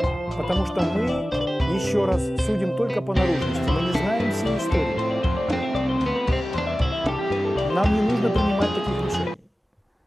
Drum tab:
CC |------|---x--|x-----|------|
RD |------|------|-xxxxx|xxxxxx|
HH |xxxxxx|xxx---|------|------|
SD |---o--|------|---o--|---o--|
BD |o-o---|o-oo--|o-o---|o-o---|

CC |x-----|------|
RD |-xxxxx|xxxxxx|
HH |------|------|
SD |---o--|---o--|
BD |o-o---|o-o---|